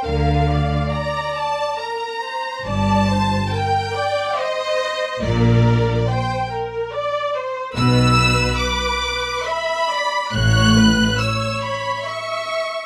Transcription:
<<
  \new Staff \with { instrumentName = "Violin section" } { \time 3/4 \key bes \major \tempo 4 = 70 f''4 bes''8 a''8 bes''4 | a''4 g''4 ees''4 | d''4 g''8 r4. | \key b \minor e'''4 d'''4 b''4 |
fis'''4 e'''8 b''8 cis'''4 | }
  \new Staff \with { instrumentName = "Violin section" } { \time 3/4 \key bes \major f''4 bes''8 a''8 bes''4 | a''4 g''4 ees''4 | d''4 g''8 r4. | \key b \minor e'''4 d'''4 b''4 |
fis'''4 e'''8 b''8 cis'''4 | }
  \new Staff \with { instrumentName = "Viola section" } { \time 3/4 \key bes \major bes'8 d''4. bes'8 c''8 | d''8 c''8 bes'8 d''8 c''4 | bes'4 c''8 bes'8 d''8 c''8 | \key b \minor b'2 e''8 d''8 |
cis''8 b'8 cis''4 e''4 | }
  \new Staff \with { instrumentName = "Cello section" } { \clef bass \time 3/4 \key bes \major d4 r2 | g,4 r2 | bes,4 r2 | \key b \minor b,4 r2 |
a,4 r2 | }
  \new Staff \with { instrumentName = "Double bass section" } { \clef bass \time 3/4 \key bes \major d,4 r2 | g,,4 r2 | bes,,4 r2 | \key b \minor b,,4 r2 |
a,,4 r2 | }
>>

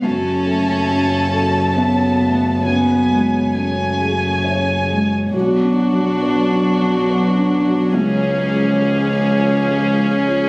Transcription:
<<
  \new Staff \with { instrumentName = "Violin" } { \time 3/4 \key fis \minor \tempo 4 = 69 a''2. | gis''4 gis''2 | fis'2. | gis'2. | }
  \new Staff \with { instrumentName = "String section" } { \time 3/4 \key fis \minor <cis' a' cis''>2. | <cis' gis' cis''>2. | <d' fis' fis''>2. | <cis' gis' eis''>2. | }
  \new Staff \with { instrumentName = "Viola" } { \time 3/4 \key fis \minor r2. | r2. | d'2. | cis'2. | }
  \new Staff \with { instrumentName = "Felt piano" } { \time 3/4 \key fis \minor fis,8 a8 cis'8 a'8 cis''8 a8 | fis,8 gis8 cis'8 gis'8 cis''8 gis8 | \tuplet 3/2 { b,,8 d'8 fis8 b'8 d'8 fis8 b'8 d'8 fis8 } | \tuplet 3/2 { cis,8 cis'8 eis8 gis'8 cis'8 eis8 gis'8 cis'8 eis8 } | }
  \new Staff \with { instrumentName = "Cello" } { \time 3/4 \key fis \minor cis'2 b4 | b4 a4. r8 | fis2.~ | fis4 eis2 | }
  \new Staff \with { instrumentName = "Double bass" } { \clef bass \time 3/4 \key fis \minor fis,,2.~ | fis,,2. | b,,2. | cis,2. | }
>>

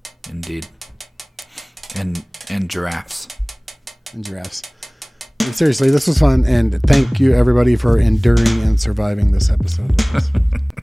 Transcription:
<<
  \new Staff \with { instrumentName = "808-style bass" } { \clef bass \time 4/4 \key b \mixolydian \tempo 4 = 157 r1 | r1 | r1 | r1 |
b,,8 b,,8 b,,8. b,8. fis,8 b,,4~ | b,,8 b,16 fis,8. b,,4 b,,8. a,,16 r8 | cis,8 cis,8 e,8 cis16 cis,8 dis,16 cis,8 cis,4 | }
  \new DrumStaff \with { instrumentName = "Drums" } \drummode { \time 4/4 hh8 hh8 hh8 hh8 hh8 hh8 hh8 hh8 | \tuplet 3/2 { hh16 r16 r16 hh16 hh16 hh16 } hh8 hh8 \tuplet 3/2 { hh16 hh16 hh16 r16 r16 r16 } hh8 hh8 | hh8 hh8 hh8 hh8 hh8 hh8 hh8 hh8 | hh8 hh8 hh8 hh8 \tuplet 3/2 { <hh sn>16 hh16 hh16 hh16 hh16 hh16 } hh32 hh32 hh32 hh32 hh16 hh16 |
bd8 bd8 r8. bd16 sn4 bd4 | r8 bd16 bd16 r8 bd16 sn16 sn8 bd8 r4 | bd8 bd8 r8. bd16 sn4 bd4 | }
>>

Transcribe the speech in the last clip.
indeed. And and giraffes. and giraffes. But seriously, this was fun, and thank you everybody for enduring and surviving this episode with us.